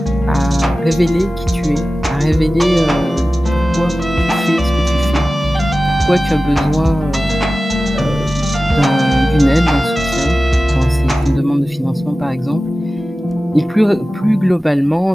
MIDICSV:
0, 0, Header, 1, 5, 480
1, 0, Start_track
1, 0, Key_signature, -1, "major"
1, 0, Tempo, 566038
1, 47, Time_signature, 4, 2, 24, 8
1, 12303, End_track
2, 0, Start_track
2, 0, Title_t, "Violin"
2, 0, Program_c, 0, 40
2, 2207, Note_on_c, 0, 74, 116
2, 2653, Note_off_c, 0, 74, 0
2, 2927, Note_on_c, 0, 72, 80
2, 3373, Note_off_c, 0, 72, 0
2, 3406, Note_on_c, 0, 76, 97
2, 3888, Note_on_c, 0, 74, 103
2, 3901, Note_off_c, 0, 76, 0
2, 4361, Note_off_c, 0, 74, 0
2, 4366, Note_on_c, 0, 74, 96
2, 4707, Note_on_c, 0, 79, 68
2, 4720, Note_off_c, 0, 74, 0
2, 4741, Note_on_c, 0, 77, 91
2, 4753, Note_off_c, 0, 79, 0
2, 4848, Note_on_c, 0, 79, 99
2, 4861, Note_off_c, 0, 77, 0
2, 5568, Note_off_c, 0, 79, 0
2, 6050, Note_on_c, 0, 76, 99
2, 6769, Note_on_c, 0, 74, 89
2, 6781, Note_off_c, 0, 76, 0
2, 7245, Note_on_c, 0, 77, 101
2, 7258, Note_off_c, 0, 74, 0
2, 7485, Note_on_c, 0, 79, 108
2, 7498, Note_off_c, 0, 77, 0
2, 7910, Note_off_c, 0, 79, 0
2, 7910, Note_on_c, 0, 79, 74
2, 7962, Note_on_c, 0, 77, 112
2, 7975, Note_off_c, 0, 79, 0
2, 8445, Note_on_c, 0, 76, 91
2, 8458, Note_off_c, 0, 77, 0
2, 9406, Note_off_c, 0, 76, 0
2, 12303, End_track
3, 0, Start_track
3, 0, Title_t, "Harp"
3, 0, Program_c, 1, 46
3, 0, Note_on_c, 1, 50, 80
3, 0, Note_on_c, 1, 55, 100
3, 0, Note_on_c, 1, 58, 98
3, 0, Note_on_c, 1, 60, 87
3, 48, Note_on_c, 1, 61, 88
3, 89, Note_off_c, 1, 50, 0
3, 90, Note_off_c, 1, 55, 0
3, 99, Note_off_c, 1, 60, 0
3, 180, Note_off_c, 1, 58, 0
3, 184, Note_on_c, 1, 58, 66
3, 287, Note_on_c, 1, 53, 73
3, 657, Note_off_c, 1, 58, 0
3, 661, Note_on_c, 1, 58, 92
3, 764, Note_off_c, 1, 61, 0
3, 767, Note_on_c, 1, 61, 70
3, 900, Note_on_c, 1, 65, 90
3, 1237, Note_off_c, 1, 53, 0
3, 1247, Note_on_c, 1, 53, 61
3, 1381, Note_on_c, 1, 73, 70
3, 1482, Note_off_c, 1, 58, 0
3, 1486, Note_on_c, 1, 58, 78
3, 1722, Note_off_c, 1, 58, 0
3, 1726, Note_on_c, 1, 58, 64
3, 1857, Note_off_c, 1, 65, 0
3, 1860, Note_on_c, 1, 65, 65
3, 1966, Note_on_c, 1, 52, 73
3, 2010, Note_off_c, 1, 53, 0
3, 2017, Note_off_c, 1, 65, 0
3, 2341, Note_on_c, 1, 53, 91
3, 2447, Note_on_c, 1, 57, 79
3, 2498, Note_off_c, 1, 58, 0
3, 2580, Note_on_c, 1, 60, 96
3, 2631, Note_off_c, 1, 61, 0
3, 2631, Note_off_c, 1, 73, 0
3, 2925, Note_off_c, 1, 57, 0
3, 2928, Note_on_c, 1, 57, 94
3, 3051, Note_off_c, 1, 53, 0
3, 3061, Note_on_c, 1, 53, 61
3, 3157, Note_off_c, 1, 52, 0
3, 3167, Note_on_c, 1, 52, 71
3, 3531, Note_off_c, 1, 53, 0
3, 3542, Note_on_c, 1, 53, 93
3, 3645, Note_off_c, 1, 57, 0
3, 3648, Note_on_c, 1, 57, 70
3, 3778, Note_off_c, 1, 60, 0
3, 3781, Note_on_c, 1, 60, 93
3, 3929, Note_off_c, 1, 52, 0
3, 3930, Note_off_c, 1, 53, 0
3, 4124, Note_off_c, 1, 60, 0
3, 4127, Note_on_c, 1, 60, 98
3, 4260, Note_on_c, 1, 55, 74
3, 4367, Note_on_c, 1, 50, 77
3, 4410, Note_off_c, 1, 55, 0
3, 4741, Note_on_c, 1, 55, 95
3, 4844, Note_off_c, 1, 60, 0
3, 4847, Note_on_c, 1, 60, 82
3, 4982, Note_on_c, 1, 62, 89
3, 5322, Note_off_c, 1, 60, 0
3, 5326, Note_on_c, 1, 60, 100
3, 5452, Note_off_c, 1, 55, 0
3, 5463, Note_on_c, 1, 55, 77
3, 5558, Note_off_c, 1, 50, 0
3, 5568, Note_on_c, 1, 50, 76
3, 5610, Note_off_c, 1, 55, 0
3, 5850, Note_off_c, 1, 50, 0
3, 5942, Note_on_c, 1, 55, 84
3, 6044, Note_off_c, 1, 57, 0
3, 6047, Note_on_c, 1, 57, 71
3, 6181, Note_on_c, 1, 58, 99
3, 6232, Note_off_c, 1, 57, 0
3, 6526, Note_on_c, 1, 57, 96
3, 6577, Note_off_c, 1, 58, 0
3, 6652, Note_off_c, 1, 55, 0
3, 6662, Note_on_c, 1, 55, 73
3, 6766, Note_on_c, 1, 50, 81
3, 6810, Note_off_c, 1, 55, 0
3, 7141, Note_on_c, 1, 55, 102
3, 7245, Note_off_c, 1, 57, 0
3, 7248, Note_on_c, 1, 57, 79
3, 7356, Note_off_c, 1, 62, 0
3, 7381, Note_on_c, 1, 58, 104
3, 7432, Note_off_c, 1, 57, 0
3, 7725, Note_on_c, 1, 61, 98
3, 7769, Note_off_c, 1, 50, 0
3, 7769, Note_off_c, 1, 55, 0
3, 7776, Note_off_c, 1, 60, 0
3, 7858, Note_off_c, 1, 58, 0
3, 7862, Note_on_c, 1, 58, 72
3, 7968, Note_on_c, 1, 53, 75
3, 8339, Note_off_c, 1, 58, 0
3, 8342, Note_on_c, 1, 58, 94
3, 8447, Note_off_c, 1, 61, 0
3, 8450, Note_on_c, 1, 61, 74
3, 8584, Note_on_c, 1, 65, 96
3, 8730, Note_off_c, 1, 53, 0
3, 8931, Note_on_c, 1, 60, 70
3, 8982, Note_off_c, 1, 61, 0
3, 9063, Note_on_c, 1, 50, 71
3, 9157, Note_off_c, 1, 50, 0
3, 9167, Note_on_c, 1, 50, 96
3, 9408, Note_on_c, 1, 64, 73
3, 9459, Note_off_c, 1, 65, 0
3, 9530, Note_off_c, 1, 50, 0
3, 9540, Note_on_c, 1, 50, 72
3, 9647, Note_on_c, 1, 52, 63
3, 9689, Note_off_c, 1, 50, 0
3, 10022, Note_on_c, 1, 53, 80
3, 10073, Note_off_c, 1, 64, 0
3, 10128, Note_on_c, 1, 57, 68
3, 10179, Note_off_c, 1, 58, 0
3, 10259, Note_off_c, 1, 60, 0
3, 10262, Note_on_c, 1, 60, 83
3, 10608, Note_off_c, 1, 57, 0
3, 10611, Note_on_c, 1, 57, 86
3, 10734, Note_off_c, 1, 53, 0
3, 10744, Note_on_c, 1, 53, 58
3, 10838, Note_off_c, 1, 52, 0
3, 10848, Note_on_c, 1, 52, 55
3, 11210, Note_off_c, 1, 53, 0
3, 11220, Note_on_c, 1, 53, 83
3, 11326, Note_off_c, 1, 57, 0
3, 11329, Note_on_c, 1, 57, 62
3, 11460, Note_off_c, 1, 60, 0
3, 11464, Note_on_c, 1, 60, 82
3, 11609, Note_off_c, 1, 53, 0
3, 11610, Note_off_c, 1, 52, 0
3, 11807, Note_off_c, 1, 60, 0
3, 11810, Note_on_c, 1, 60, 88
3, 11944, Note_on_c, 1, 55, 61
3, 12050, Note_on_c, 1, 50, 69
3, 12090, Note_off_c, 1, 55, 0
3, 12303, Note_off_c, 1, 50, 0
3, 12303, Note_off_c, 1, 57, 0
3, 12303, Note_off_c, 1, 60, 0
3, 12303, End_track
4, 0, Start_track
4, 0, Title_t, "Sub bass"
4, 0, Program_c, 2, 38
4, 45, Note_on_c, 2, 34, 109
4, 626, Note_off_c, 2, 34, 0
4, 767, Note_on_c, 2, 29, 83
4, 974, Note_off_c, 2, 29, 0
4, 1003, Note_on_c, 2, 29, 91
4, 1938, Note_off_c, 2, 29, 0
4, 1966, Note_on_c, 2, 29, 100
4, 2547, Note_off_c, 2, 29, 0
4, 2684, Note_on_c, 2, 36, 84
4, 3139, Note_off_c, 2, 36, 0
4, 3166, Note_on_c, 2, 29, 79
4, 3620, Note_off_c, 2, 29, 0
4, 3886, Note_on_c, 2, 36, 100
4, 4467, Note_off_c, 2, 36, 0
4, 4604, Note_on_c, 2, 34, 84
4, 4812, Note_off_c, 2, 34, 0
4, 4846, Note_on_c, 2, 31, 91
4, 5780, Note_off_c, 2, 31, 0
4, 5806, Note_on_c, 2, 31, 106
4, 6387, Note_off_c, 2, 31, 0
4, 6525, Note_on_c, 2, 29, 81
4, 6979, Note_off_c, 2, 29, 0
4, 7004, Note_on_c, 2, 31, 84
4, 7459, Note_off_c, 2, 31, 0
4, 7724, Note_on_c, 2, 34, 107
4, 8306, Note_off_c, 2, 34, 0
4, 8448, Note_on_c, 2, 29, 85
4, 8654, Note_off_c, 2, 29, 0
4, 8687, Note_on_c, 2, 36, 93
4, 9403, Note_off_c, 2, 36, 0
4, 9408, Note_on_c, 2, 36, 94
4, 9614, Note_off_c, 2, 36, 0
4, 12303, End_track
5, 0, Start_track
5, 0, Title_t, "Drums"
5, 56, Note_on_c, 9, 82, 30
5, 140, Note_off_c, 9, 82, 0
5, 296, Note_on_c, 9, 82, 34
5, 340, Note_off_c, 9, 82, 0
5, 340, Note_on_c, 9, 82, 38
5, 377, Note_off_c, 9, 82, 0
5, 377, Note_on_c, 9, 82, 46
5, 432, Note_off_c, 9, 82, 0
5, 432, Note_on_c, 9, 82, 50
5, 458, Note_off_c, 9, 82, 0
5, 458, Note_on_c, 9, 82, 58
5, 502, Note_off_c, 9, 82, 0
5, 502, Note_on_c, 9, 82, 65
5, 533, Note_on_c, 9, 39, 71
5, 537, Note_off_c, 9, 82, 0
5, 537, Note_on_c, 9, 82, 31
5, 618, Note_off_c, 9, 39, 0
5, 622, Note_off_c, 9, 82, 0
5, 775, Note_on_c, 9, 82, 72
5, 860, Note_off_c, 9, 82, 0
5, 910, Note_on_c, 9, 82, 40
5, 994, Note_off_c, 9, 82, 0
5, 1016, Note_on_c, 9, 82, 31
5, 1101, Note_off_c, 9, 82, 0
5, 1247, Note_on_c, 9, 36, 98
5, 1255, Note_on_c, 9, 82, 68
5, 1332, Note_off_c, 9, 36, 0
5, 1340, Note_off_c, 9, 82, 0
5, 1388, Note_on_c, 9, 82, 42
5, 1472, Note_off_c, 9, 82, 0
5, 1494, Note_on_c, 9, 82, 34
5, 1579, Note_off_c, 9, 82, 0
5, 1727, Note_on_c, 9, 36, 57
5, 1731, Note_on_c, 9, 39, 71
5, 1734, Note_on_c, 9, 82, 76
5, 1811, Note_off_c, 9, 36, 0
5, 1816, Note_off_c, 9, 39, 0
5, 1819, Note_off_c, 9, 82, 0
5, 1868, Note_on_c, 9, 82, 42
5, 1953, Note_off_c, 9, 82, 0
5, 1967, Note_on_c, 9, 36, 102
5, 1973, Note_on_c, 9, 82, 32
5, 2051, Note_off_c, 9, 36, 0
5, 2058, Note_off_c, 9, 82, 0
5, 2211, Note_on_c, 9, 82, 74
5, 2296, Note_off_c, 9, 82, 0
5, 2349, Note_on_c, 9, 82, 43
5, 2433, Note_off_c, 9, 82, 0
5, 2450, Note_on_c, 9, 39, 71
5, 2454, Note_on_c, 9, 82, 32
5, 2535, Note_off_c, 9, 39, 0
5, 2538, Note_off_c, 9, 82, 0
5, 2691, Note_on_c, 9, 82, 70
5, 2776, Note_off_c, 9, 82, 0
5, 2826, Note_on_c, 9, 82, 43
5, 2911, Note_off_c, 9, 82, 0
5, 2931, Note_on_c, 9, 82, 31
5, 3015, Note_off_c, 9, 82, 0
5, 3170, Note_on_c, 9, 82, 70
5, 3255, Note_off_c, 9, 82, 0
5, 3305, Note_on_c, 9, 82, 42
5, 3389, Note_off_c, 9, 82, 0
5, 3409, Note_on_c, 9, 82, 33
5, 3494, Note_off_c, 9, 82, 0
5, 3541, Note_on_c, 9, 36, 101
5, 3626, Note_off_c, 9, 36, 0
5, 3644, Note_on_c, 9, 39, 75
5, 3648, Note_on_c, 9, 82, 81
5, 3729, Note_off_c, 9, 39, 0
5, 3733, Note_off_c, 9, 82, 0
5, 3782, Note_on_c, 9, 82, 41
5, 3867, Note_off_c, 9, 82, 0
5, 3891, Note_on_c, 9, 82, 30
5, 3976, Note_off_c, 9, 82, 0
5, 4129, Note_on_c, 9, 82, 73
5, 4214, Note_off_c, 9, 82, 0
5, 4263, Note_on_c, 9, 82, 41
5, 4348, Note_off_c, 9, 82, 0
5, 4367, Note_on_c, 9, 39, 71
5, 4370, Note_on_c, 9, 82, 31
5, 4451, Note_off_c, 9, 39, 0
5, 4455, Note_off_c, 9, 82, 0
5, 4745, Note_on_c, 9, 82, 37
5, 4830, Note_off_c, 9, 82, 0
5, 4852, Note_on_c, 9, 82, 30
5, 4936, Note_off_c, 9, 82, 0
5, 5087, Note_on_c, 9, 36, 94
5, 5091, Note_on_c, 9, 82, 66
5, 5172, Note_off_c, 9, 36, 0
5, 5176, Note_off_c, 9, 82, 0
5, 5225, Note_on_c, 9, 82, 38
5, 5310, Note_off_c, 9, 82, 0
5, 5331, Note_on_c, 9, 82, 31
5, 5415, Note_off_c, 9, 82, 0
5, 5566, Note_on_c, 9, 36, 52
5, 5567, Note_on_c, 9, 39, 70
5, 5571, Note_on_c, 9, 82, 74
5, 5651, Note_off_c, 9, 36, 0
5, 5652, Note_off_c, 9, 39, 0
5, 5656, Note_off_c, 9, 82, 0
5, 5707, Note_on_c, 9, 82, 41
5, 5791, Note_off_c, 9, 82, 0
5, 5806, Note_on_c, 9, 36, 98
5, 5813, Note_on_c, 9, 82, 31
5, 5891, Note_off_c, 9, 36, 0
5, 5897, Note_off_c, 9, 82, 0
5, 6051, Note_on_c, 9, 82, 75
5, 6136, Note_off_c, 9, 82, 0
5, 6188, Note_on_c, 9, 82, 39
5, 6272, Note_off_c, 9, 82, 0
5, 6290, Note_on_c, 9, 39, 79
5, 6293, Note_on_c, 9, 82, 30
5, 6374, Note_off_c, 9, 39, 0
5, 6378, Note_off_c, 9, 82, 0
5, 6531, Note_on_c, 9, 82, 68
5, 6616, Note_off_c, 9, 82, 0
5, 6666, Note_on_c, 9, 82, 40
5, 6750, Note_off_c, 9, 82, 0
5, 6769, Note_on_c, 9, 82, 31
5, 6854, Note_off_c, 9, 82, 0
5, 7014, Note_on_c, 9, 82, 33
5, 7046, Note_off_c, 9, 82, 0
5, 7046, Note_on_c, 9, 82, 34
5, 7080, Note_off_c, 9, 82, 0
5, 7080, Note_on_c, 9, 82, 37
5, 7111, Note_off_c, 9, 82, 0
5, 7111, Note_on_c, 9, 82, 41
5, 7147, Note_off_c, 9, 82, 0
5, 7147, Note_on_c, 9, 82, 47
5, 7173, Note_off_c, 9, 82, 0
5, 7173, Note_on_c, 9, 82, 51
5, 7198, Note_off_c, 9, 82, 0
5, 7198, Note_on_c, 9, 82, 56
5, 7224, Note_off_c, 9, 82, 0
5, 7224, Note_on_c, 9, 82, 58
5, 7250, Note_off_c, 9, 82, 0
5, 7250, Note_on_c, 9, 82, 34
5, 7334, Note_off_c, 9, 82, 0
5, 7379, Note_on_c, 9, 36, 95
5, 7464, Note_off_c, 9, 36, 0
5, 7487, Note_on_c, 9, 39, 75
5, 7490, Note_on_c, 9, 82, 75
5, 7572, Note_off_c, 9, 39, 0
5, 7575, Note_off_c, 9, 82, 0
5, 7624, Note_on_c, 9, 82, 42
5, 7709, Note_off_c, 9, 82, 0
5, 7728, Note_on_c, 9, 82, 32
5, 7813, Note_off_c, 9, 82, 0
5, 7969, Note_on_c, 9, 82, 78
5, 8054, Note_off_c, 9, 82, 0
5, 8102, Note_on_c, 9, 82, 42
5, 8187, Note_off_c, 9, 82, 0
5, 8203, Note_on_c, 9, 39, 82
5, 8207, Note_on_c, 9, 82, 31
5, 8288, Note_off_c, 9, 39, 0
5, 8292, Note_off_c, 9, 82, 0
5, 8449, Note_on_c, 9, 82, 31
5, 8481, Note_off_c, 9, 82, 0
5, 8481, Note_on_c, 9, 82, 38
5, 8515, Note_off_c, 9, 82, 0
5, 8515, Note_on_c, 9, 82, 42
5, 8551, Note_off_c, 9, 82, 0
5, 8551, Note_on_c, 9, 82, 44
5, 8584, Note_off_c, 9, 82, 0
5, 8584, Note_on_c, 9, 82, 48
5, 8607, Note_off_c, 9, 82, 0
5, 8607, Note_on_c, 9, 82, 55
5, 8633, Note_off_c, 9, 82, 0
5, 8633, Note_on_c, 9, 82, 60
5, 8653, Note_off_c, 9, 82, 0
5, 8653, Note_on_c, 9, 82, 32
5, 8660, Note_off_c, 9, 82, 0
5, 8660, Note_on_c, 9, 82, 61
5, 8733, Note_off_c, 9, 82, 0
5, 8733, Note_on_c, 9, 82, 26
5, 8818, Note_off_c, 9, 82, 0
5, 8927, Note_on_c, 9, 36, 100
5, 8929, Note_on_c, 9, 82, 72
5, 9012, Note_off_c, 9, 36, 0
5, 9014, Note_off_c, 9, 82, 0
5, 9062, Note_on_c, 9, 82, 37
5, 9147, Note_off_c, 9, 82, 0
5, 9170, Note_on_c, 9, 82, 34
5, 9255, Note_off_c, 9, 82, 0
5, 9407, Note_on_c, 9, 39, 79
5, 9408, Note_on_c, 9, 36, 55
5, 9411, Note_on_c, 9, 82, 74
5, 9492, Note_off_c, 9, 39, 0
5, 9493, Note_off_c, 9, 36, 0
5, 9495, Note_off_c, 9, 82, 0
5, 9546, Note_on_c, 9, 82, 43
5, 9630, Note_off_c, 9, 82, 0
5, 12303, End_track
0, 0, End_of_file